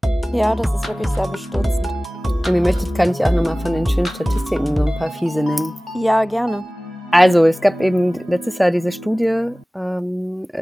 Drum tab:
HH |x-----x-----x-----x-----x-----x-x-x-x-----x-----|x-----x-----x-----x-----x-----x-x-x-x-----x-----|x-----x-----x-----x-----x-----x-x-x-x-----x-----|------------------------------------------------|
CP |------------------------x-----------------------|------------------------x-----------------------|------------------------x-----------------------|------------------------------------------------|
SD |------r--------------------------------r--------|------r-----------------------------------------|------r--------------------------------r--------|------------------------------------------------|
BD |o-----------------o-----------o--------------o--|o-----------------o-----------o-----------------|o-----------------o-----------o--------------o--|------------------------------------------------|

HH |------------------------------------------------|------------------------------------------------|
CP |------------------------------------------------|------------------------------------------------|
SD |------------------------------------------------|------------------------------------------------|
BD |------------------------------------------------|------------------------------------------------|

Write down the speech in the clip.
Ja, das ist wirklich sehr bestürzend. Wenn ihr möchtet, kann ich auch nochmal von den schönen Statistiken so ein paar fiese nennen. Ja, gerne. Also, es gab eben letztes Jahr diese Studie, ähm,